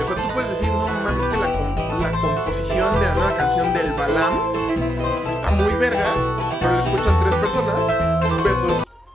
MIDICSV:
0, 0, Header, 1, 5, 480
1, 0, Start_track
1, 0, Key_signature, 1, "minor"
1, 0, Tempo, 459770
1, 176, Time_signature, 2, 2, 24, 8
1, 9227, End_track
2, 0, Start_track
2, 0, Title_t, "Bouzouki"
2, 0, Program_c, 0, 25
2, 72, Note_on_c, 0, 71, 77
2, 174, Note_off_c, 0, 71, 0
2, 179, Note_on_c, 0, 72, 94
2, 300, Note_off_c, 0, 72, 0
2, 304, Note_on_c, 0, 75, 94
2, 660, Note_off_c, 0, 75, 0
2, 665, Note_on_c, 0, 72, 82
2, 904, Note_off_c, 0, 72, 0
2, 908, Note_on_c, 0, 71, 84
2, 1234, Note_off_c, 0, 71, 0
2, 1246, Note_on_c, 0, 71, 90
2, 1362, Note_off_c, 0, 71, 0
2, 1383, Note_on_c, 0, 69, 85
2, 1491, Note_off_c, 0, 69, 0
2, 1500, Note_on_c, 0, 67, 75
2, 1833, Note_off_c, 0, 67, 0
2, 1846, Note_on_c, 0, 67, 74
2, 1962, Note_off_c, 0, 67, 0
2, 1977, Note_on_c, 0, 69, 72
2, 2088, Note_off_c, 0, 69, 0
2, 2113, Note_on_c, 0, 71, 96
2, 2217, Note_off_c, 0, 71, 0
2, 2224, Note_on_c, 0, 72, 86
2, 2443, Note_off_c, 0, 72, 0
2, 2478, Note_on_c, 0, 69, 68
2, 2570, Note_on_c, 0, 71, 76
2, 2580, Note_off_c, 0, 69, 0
2, 2796, Note_off_c, 0, 71, 0
2, 2818, Note_on_c, 0, 67, 81
2, 2929, Note_off_c, 0, 67, 0
2, 2935, Note_on_c, 0, 69, 77
2, 3060, Note_off_c, 0, 69, 0
2, 3067, Note_on_c, 0, 71, 97
2, 3300, Note_off_c, 0, 71, 0
2, 3304, Note_on_c, 0, 72, 84
2, 3424, Note_off_c, 0, 72, 0
2, 3445, Note_on_c, 0, 76, 87
2, 3540, Note_off_c, 0, 76, 0
2, 3544, Note_on_c, 0, 78, 96
2, 3765, Note_off_c, 0, 78, 0
2, 3802, Note_on_c, 0, 67, 87
2, 3913, Note_off_c, 0, 67, 0
2, 3922, Note_on_c, 0, 69, 85
2, 4134, Note_off_c, 0, 69, 0
2, 4154, Note_on_c, 0, 71, 94
2, 4393, Note_off_c, 0, 71, 0
2, 4404, Note_on_c, 0, 72, 92
2, 4727, Note_off_c, 0, 72, 0
2, 4741, Note_on_c, 0, 69, 77
2, 4852, Note_off_c, 0, 69, 0
2, 4898, Note_on_c, 0, 64, 68
2, 4953, Note_off_c, 0, 64, 0
2, 4970, Note_on_c, 0, 64, 45
2, 5012, Note_off_c, 0, 64, 0
2, 5024, Note_on_c, 0, 64, 60
2, 5093, Note_off_c, 0, 64, 0
2, 5110, Note_on_c, 0, 64, 50
2, 5176, Note_off_c, 0, 64, 0
2, 5189, Note_on_c, 0, 64, 59
2, 5255, Note_off_c, 0, 64, 0
2, 5258, Note_on_c, 0, 72, 78
2, 5278, Note_on_c, 0, 64, 43
2, 5327, Note_off_c, 0, 64, 0
2, 5340, Note_on_c, 0, 64, 53
2, 5361, Note_off_c, 0, 72, 0
2, 5393, Note_on_c, 0, 71, 81
2, 5409, Note_off_c, 0, 64, 0
2, 5440, Note_on_c, 0, 64, 40
2, 5480, Note_off_c, 0, 71, 0
2, 5486, Note_on_c, 0, 69, 78
2, 5493, Note_off_c, 0, 64, 0
2, 5505, Note_on_c, 0, 64, 55
2, 5570, Note_off_c, 0, 64, 0
2, 5589, Note_on_c, 0, 64, 51
2, 5652, Note_off_c, 0, 64, 0
2, 5697, Note_off_c, 0, 69, 0
2, 5725, Note_on_c, 0, 67, 75
2, 5832, Note_on_c, 0, 71, 79
2, 5835, Note_off_c, 0, 67, 0
2, 6161, Note_off_c, 0, 71, 0
2, 6206, Note_on_c, 0, 67, 81
2, 6310, Note_off_c, 0, 67, 0
2, 6314, Note_on_c, 0, 69, 93
2, 6669, Note_off_c, 0, 69, 0
2, 6682, Note_on_c, 0, 69, 83
2, 6783, Note_off_c, 0, 69, 0
2, 6793, Note_on_c, 0, 67, 89
2, 6903, Note_off_c, 0, 67, 0
2, 6907, Note_on_c, 0, 66, 100
2, 7150, Note_off_c, 0, 66, 0
2, 7158, Note_on_c, 0, 67, 87
2, 7272, Note_off_c, 0, 67, 0
2, 7283, Note_on_c, 0, 69, 93
2, 7641, Note_off_c, 0, 69, 0
2, 7642, Note_on_c, 0, 71, 94
2, 7753, Note_off_c, 0, 71, 0
2, 7759, Note_on_c, 0, 72, 89
2, 8227, Note_off_c, 0, 72, 0
2, 8232, Note_on_c, 0, 76, 99
2, 8572, Note_off_c, 0, 76, 0
2, 8576, Note_on_c, 0, 72, 100
2, 8652, Note_off_c, 0, 72, 0
2, 8657, Note_on_c, 0, 71, 82
2, 8727, Note_off_c, 0, 71, 0
2, 8750, Note_on_c, 0, 72, 96
2, 9052, Note_off_c, 0, 72, 0
2, 9065, Note_on_c, 0, 72, 95
2, 9172, Note_off_c, 0, 72, 0
2, 9177, Note_on_c, 0, 71, 80
2, 9227, Note_off_c, 0, 71, 0
2, 9227, End_track
3, 0, Start_track
3, 0, Title_t, "Bouzouki"
3, 0, Program_c, 1, 25
3, 82, Note_on_c, 1, 67, 77
3, 181, Note_off_c, 1, 67, 0
3, 194, Note_on_c, 1, 69, 87
3, 297, Note_off_c, 1, 69, 0
3, 314, Note_on_c, 1, 71, 72
3, 640, Note_off_c, 1, 71, 0
3, 663, Note_on_c, 1, 69, 64
3, 883, Note_off_c, 1, 69, 0
3, 922, Note_on_c, 1, 66, 76
3, 1245, Note_off_c, 1, 66, 0
3, 1279, Note_on_c, 1, 67, 69
3, 1380, Note_off_c, 1, 67, 0
3, 1411, Note_on_c, 1, 66, 70
3, 1506, Note_off_c, 1, 66, 0
3, 1532, Note_on_c, 1, 64, 68
3, 1850, Note_off_c, 1, 64, 0
3, 1874, Note_on_c, 1, 64, 76
3, 1977, Note_off_c, 1, 64, 0
3, 1999, Note_on_c, 1, 66, 62
3, 2099, Note_on_c, 1, 64, 84
3, 2100, Note_off_c, 1, 66, 0
3, 2209, Note_off_c, 1, 64, 0
3, 2223, Note_on_c, 1, 69, 64
3, 2443, Note_off_c, 1, 69, 0
3, 2467, Note_on_c, 1, 66, 64
3, 2574, Note_off_c, 1, 66, 0
3, 2590, Note_on_c, 1, 64, 72
3, 2807, Note_off_c, 1, 64, 0
3, 2830, Note_on_c, 1, 64, 70
3, 2936, Note_off_c, 1, 64, 0
3, 2955, Note_on_c, 1, 66, 70
3, 3058, Note_off_c, 1, 66, 0
3, 3088, Note_on_c, 1, 67, 93
3, 3297, Note_off_c, 1, 67, 0
3, 3335, Note_on_c, 1, 69, 79
3, 3429, Note_off_c, 1, 69, 0
3, 3443, Note_on_c, 1, 72, 73
3, 3542, Note_off_c, 1, 72, 0
3, 3546, Note_on_c, 1, 71, 77
3, 3765, Note_off_c, 1, 71, 0
3, 3794, Note_on_c, 1, 64, 80
3, 3898, Note_off_c, 1, 64, 0
3, 3923, Note_on_c, 1, 64, 67
3, 4135, Note_off_c, 1, 64, 0
3, 4148, Note_on_c, 1, 67, 71
3, 4367, Note_off_c, 1, 67, 0
3, 4397, Note_on_c, 1, 69, 75
3, 4723, Note_off_c, 1, 69, 0
3, 4760, Note_on_c, 1, 66, 70
3, 4862, Note_off_c, 1, 66, 0
3, 4884, Note_on_c, 1, 60, 65
3, 4945, Note_off_c, 1, 60, 0
3, 4971, Note_on_c, 1, 60, 42
3, 5022, Note_off_c, 1, 60, 0
3, 5034, Note_on_c, 1, 60, 50
3, 5095, Note_off_c, 1, 60, 0
3, 5108, Note_on_c, 1, 60, 41
3, 5175, Note_off_c, 1, 60, 0
3, 5202, Note_on_c, 1, 60, 39
3, 5262, Note_off_c, 1, 60, 0
3, 5278, Note_on_c, 1, 60, 39
3, 5314, Note_off_c, 1, 60, 0
3, 5326, Note_on_c, 1, 60, 43
3, 5401, Note_off_c, 1, 60, 0
3, 5426, Note_on_c, 1, 60, 35
3, 5491, Note_off_c, 1, 60, 0
3, 5513, Note_on_c, 1, 60, 40
3, 5575, Note_off_c, 1, 60, 0
3, 5587, Note_on_c, 1, 60, 40
3, 5651, Note_off_c, 1, 60, 0
3, 5724, Note_on_c, 1, 64, 66
3, 5824, Note_off_c, 1, 64, 0
3, 5839, Note_on_c, 1, 67, 75
3, 6165, Note_off_c, 1, 67, 0
3, 6181, Note_on_c, 1, 64, 78
3, 6292, Note_off_c, 1, 64, 0
3, 6310, Note_on_c, 1, 66, 82
3, 6640, Note_off_c, 1, 66, 0
3, 6690, Note_on_c, 1, 66, 79
3, 6787, Note_off_c, 1, 66, 0
3, 6806, Note_on_c, 1, 64, 71
3, 6905, Note_off_c, 1, 64, 0
3, 6925, Note_on_c, 1, 63, 85
3, 7136, Note_off_c, 1, 63, 0
3, 7164, Note_on_c, 1, 64, 81
3, 7264, Note_off_c, 1, 64, 0
3, 7279, Note_on_c, 1, 66, 71
3, 7604, Note_off_c, 1, 66, 0
3, 7637, Note_on_c, 1, 67, 83
3, 7740, Note_off_c, 1, 67, 0
3, 7782, Note_on_c, 1, 69, 89
3, 8208, Note_off_c, 1, 69, 0
3, 8243, Note_on_c, 1, 72, 78
3, 8566, Note_off_c, 1, 72, 0
3, 8614, Note_on_c, 1, 69, 86
3, 8665, Note_off_c, 1, 69, 0
3, 8671, Note_on_c, 1, 67, 69
3, 8729, Note_off_c, 1, 67, 0
3, 8751, Note_on_c, 1, 66, 85
3, 9048, Note_off_c, 1, 66, 0
3, 9073, Note_on_c, 1, 69, 80
3, 9177, Note_off_c, 1, 69, 0
3, 9190, Note_on_c, 1, 67, 67
3, 9227, Note_off_c, 1, 67, 0
3, 9227, End_track
4, 0, Start_track
4, 0, Title_t, "Steel-string acoustic guitar"
4, 0, Program_c, 2, 25
4, 0, Note_on_c, 2, 47, 60
4, 0, Note_on_c, 2, 64, 48
4, 0, Note_on_c, 2, 67, 37
4, 0, Note_on_c, 2, 71, 46
4, 119, Note_off_c, 2, 64, 0
4, 121, Note_off_c, 2, 67, 0
4, 123, Note_off_c, 2, 71, 0
4, 160, Note_off_c, 2, 47, 0
4, 169, Note_on_c, 2, 57, 66
4, 395, Note_on_c, 2, 64, 47
4, 401, Note_on_c, 2, 69, 40
4, 404, Note_on_c, 2, 72, 58
4, 635, Note_on_c, 2, 52, 58
4, 638, Note_off_c, 2, 57, 0
4, 788, Note_off_c, 2, 64, 0
4, 789, Note_off_c, 2, 69, 0
4, 793, Note_off_c, 2, 72, 0
4, 879, Note_on_c, 2, 64, 46
4, 885, Note_on_c, 2, 72, 50
4, 889, Note_on_c, 2, 69, 40
4, 1079, Note_off_c, 2, 64, 0
4, 1081, Note_off_c, 2, 69, 0
4, 1082, Note_off_c, 2, 72, 0
4, 1111, Note_off_c, 2, 52, 0
4, 1127, Note_on_c, 2, 59, 67
4, 1363, Note_on_c, 2, 78, 53
4, 1370, Note_on_c, 2, 71, 45
4, 1378, Note_on_c, 2, 75, 55
4, 1597, Note_off_c, 2, 59, 0
4, 1604, Note_on_c, 2, 54, 60
4, 1752, Note_off_c, 2, 78, 0
4, 1757, Note_off_c, 2, 71, 0
4, 1761, Note_off_c, 2, 75, 0
4, 1845, Note_on_c, 2, 66, 50
4, 1851, Note_on_c, 2, 71, 39
4, 1856, Note_on_c, 2, 75, 50
4, 2041, Note_off_c, 2, 66, 0
4, 2045, Note_off_c, 2, 71, 0
4, 2048, Note_off_c, 2, 75, 0
4, 2075, Note_off_c, 2, 54, 0
4, 2087, Note_on_c, 2, 57, 68
4, 2320, Note_on_c, 2, 69, 53
4, 2329, Note_on_c, 2, 72, 39
4, 2329, Note_on_c, 2, 76, 52
4, 2557, Note_off_c, 2, 57, 0
4, 2575, Note_on_c, 2, 52, 57
4, 2712, Note_off_c, 2, 69, 0
4, 2714, Note_off_c, 2, 72, 0
4, 2716, Note_off_c, 2, 76, 0
4, 2806, Note_on_c, 2, 69, 41
4, 2815, Note_on_c, 2, 72, 37
4, 2817, Note_on_c, 2, 76, 54
4, 3004, Note_off_c, 2, 69, 0
4, 3005, Note_off_c, 2, 72, 0
4, 3009, Note_off_c, 2, 76, 0
4, 3037, Note_off_c, 2, 52, 0
4, 3049, Note_on_c, 2, 52, 66
4, 3282, Note_on_c, 2, 67, 48
4, 3284, Note_on_c, 2, 64, 42
4, 3289, Note_on_c, 2, 71, 60
4, 3519, Note_off_c, 2, 52, 0
4, 3530, Note_on_c, 2, 47, 64
4, 3672, Note_off_c, 2, 64, 0
4, 3674, Note_off_c, 2, 67, 0
4, 3676, Note_off_c, 2, 71, 0
4, 3756, Note_on_c, 2, 64, 42
4, 3763, Note_on_c, 2, 67, 43
4, 3772, Note_on_c, 2, 71, 44
4, 3957, Note_off_c, 2, 64, 0
4, 3961, Note_off_c, 2, 67, 0
4, 3963, Note_off_c, 2, 71, 0
4, 3999, Note_off_c, 2, 47, 0
4, 4009, Note_on_c, 2, 57, 66
4, 4258, Note_on_c, 2, 72, 51
4, 4263, Note_on_c, 2, 69, 44
4, 4268, Note_on_c, 2, 64, 47
4, 4479, Note_off_c, 2, 57, 0
4, 4491, Note_on_c, 2, 52, 65
4, 4643, Note_off_c, 2, 64, 0
4, 4644, Note_off_c, 2, 69, 0
4, 4645, Note_off_c, 2, 72, 0
4, 4732, Note_on_c, 2, 64, 46
4, 4737, Note_on_c, 2, 69, 45
4, 4742, Note_on_c, 2, 72, 57
4, 4927, Note_off_c, 2, 64, 0
4, 4930, Note_off_c, 2, 69, 0
4, 4933, Note_off_c, 2, 72, 0
4, 4961, Note_off_c, 2, 52, 0
4, 4979, Note_on_c, 2, 59, 63
4, 5208, Note_on_c, 2, 66, 48
4, 5212, Note_on_c, 2, 71, 48
4, 5220, Note_on_c, 2, 75, 52
4, 5445, Note_off_c, 2, 59, 0
4, 5458, Note_on_c, 2, 54, 57
4, 5597, Note_off_c, 2, 66, 0
4, 5601, Note_off_c, 2, 71, 0
4, 5602, Note_off_c, 2, 75, 0
4, 5699, Note_on_c, 2, 66, 45
4, 5709, Note_on_c, 2, 71, 39
4, 5711, Note_on_c, 2, 75, 46
4, 5893, Note_off_c, 2, 66, 0
4, 5895, Note_off_c, 2, 71, 0
4, 5898, Note_off_c, 2, 75, 0
4, 5924, Note_off_c, 2, 54, 0
4, 5939, Note_on_c, 2, 52, 74
4, 6169, Note_on_c, 2, 55, 44
4, 6173, Note_on_c, 2, 64, 45
4, 6176, Note_on_c, 2, 71, 61
4, 6405, Note_off_c, 2, 52, 0
4, 6416, Note_on_c, 2, 47, 60
4, 6557, Note_off_c, 2, 55, 0
4, 6557, Note_off_c, 2, 64, 0
4, 6561, Note_off_c, 2, 71, 0
4, 6655, Note_on_c, 2, 64, 46
4, 6661, Note_on_c, 2, 71, 57
4, 6665, Note_on_c, 2, 67, 44
4, 6849, Note_off_c, 2, 64, 0
4, 6851, Note_off_c, 2, 67, 0
4, 6852, Note_off_c, 2, 71, 0
4, 6883, Note_off_c, 2, 47, 0
4, 6895, Note_on_c, 2, 47, 64
4, 7140, Note_on_c, 2, 59, 46
4, 7148, Note_on_c, 2, 63, 45
4, 7148, Note_on_c, 2, 66, 65
4, 7362, Note_off_c, 2, 47, 0
4, 7393, Note_on_c, 2, 54, 65
4, 7524, Note_off_c, 2, 59, 0
4, 7525, Note_off_c, 2, 63, 0
4, 7528, Note_off_c, 2, 66, 0
4, 7625, Note_on_c, 2, 59, 54
4, 7632, Note_on_c, 2, 63, 37
4, 7636, Note_on_c, 2, 66, 58
4, 7816, Note_off_c, 2, 59, 0
4, 7816, Note_off_c, 2, 63, 0
4, 7821, Note_off_c, 2, 66, 0
4, 7851, Note_off_c, 2, 54, 0
4, 7870, Note_on_c, 2, 57, 68
4, 8108, Note_on_c, 2, 64, 55
4, 8115, Note_on_c, 2, 72, 61
4, 8117, Note_on_c, 2, 69, 41
4, 8329, Note_off_c, 2, 57, 0
4, 8361, Note_on_c, 2, 52, 62
4, 8489, Note_off_c, 2, 64, 0
4, 8489, Note_off_c, 2, 69, 0
4, 8491, Note_off_c, 2, 72, 0
4, 8588, Note_on_c, 2, 64, 48
4, 8590, Note_on_c, 2, 69, 45
4, 8593, Note_on_c, 2, 72, 53
4, 8774, Note_off_c, 2, 69, 0
4, 8776, Note_off_c, 2, 64, 0
4, 8779, Note_off_c, 2, 72, 0
4, 8815, Note_off_c, 2, 52, 0
4, 8832, Note_on_c, 2, 59, 74
4, 9064, Note_on_c, 2, 66, 55
4, 9069, Note_on_c, 2, 71, 41
4, 9076, Note_on_c, 2, 75, 57
4, 9227, Note_off_c, 2, 59, 0
4, 9227, Note_off_c, 2, 66, 0
4, 9227, Note_off_c, 2, 71, 0
4, 9227, Note_off_c, 2, 75, 0
4, 9227, End_track
5, 0, Start_track
5, 0, Title_t, "Upright bass"
5, 0, Program_c, 3, 32
5, 164, Note_on_c, 3, 33, 88
5, 504, Note_off_c, 3, 33, 0
5, 644, Note_on_c, 3, 40, 78
5, 984, Note_off_c, 3, 40, 0
5, 1128, Note_on_c, 3, 35, 92
5, 1298, Note_off_c, 3, 35, 0
5, 1372, Note_on_c, 3, 27, 69
5, 1590, Note_off_c, 3, 27, 0
5, 1607, Note_on_c, 3, 30, 68
5, 1827, Note_off_c, 3, 30, 0
5, 1839, Note_on_c, 3, 33, 83
5, 2063, Note_off_c, 3, 33, 0
5, 2077, Note_on_c, 3, 33, 89
5, 2420, Note_off_c, 3, 33, 0
5, 2579, Note_on_c, 3, 30, 72
5, 2914, Note_off_c, 3, 30, 0
5, 3046, Note_on_c, 3, 28, 97
5, 3386, Note_off_c, 3, 28, 0
5, 3541, Note_on_c, 3, 35, 71
5, 3876, Note_off_c, 3, 35, 0
5, 4018, Note_on_c, 3, 33, 90
5, 4355, Note_off_c, 3, 33, 0
5, 4508, Note_on_c, 3, 33, 76
5, 4841, Note_off_c, 3, 33, 0
5, 4970, Note_on_c, 3, 35, 95
5, 5309, Note_off_c, 3, 35, 0
5, 5468, Note_on_c, 3, 35, 69
5, 5680, Note_off_c, 3, 35, 0
5, 5701, Note_on_c, 3, 39, 83
5, 5917, Note_off_c, 3, 39, 0
5, 5950, Note_on_c, 3, 40, 82
5, 6282, Note_off_c, 3, 40, 0
5, 6427, Note_on_c, 3, 35, 86
5, 6760, Note_off_c, 3, 35, 0
5, 6899, Note_on_c, 3, 35, 90
5, 7235, Note_off_c, 3, 35, 0
5, 7377, Note_on_c, 3, 40, 93
5, 7713, Note_off_c, 3, 40, 0
5, 7863, Note_on_c, 3, 33, 90
5, 8197, Note_off_c, 3, 33, 0
5, 8347, Note_on_c, 3, 40, 99
5, 8679, Note_off_c, 3, 40, 0
5, 8825, Note_on_c, 3, 35, 83
5, 8990, Note_off_c, 3, 35, 0
5, 9066, Note_on_c, 3, 33, 86
5, 9227, Note_off_c, 3, 33, 0
5, 9227, End_track
0, 0, End_of_file